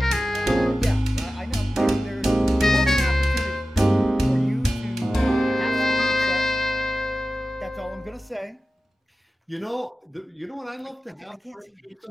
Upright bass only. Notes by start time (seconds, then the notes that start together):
0.11 G1
0.46 A#1
0.82 G#1
1.17 D#2
1.52 G1
1.75 muted upright bass stroke
1.88 G#1
2.23 A#1
2.48 muted upright bass stroke
2.60 C2
2.97 C#2
3.36 D#2
3.76 G2
4.04 muted upright bass stroke
4.19 C3
4.64 A#2
5.14 G#1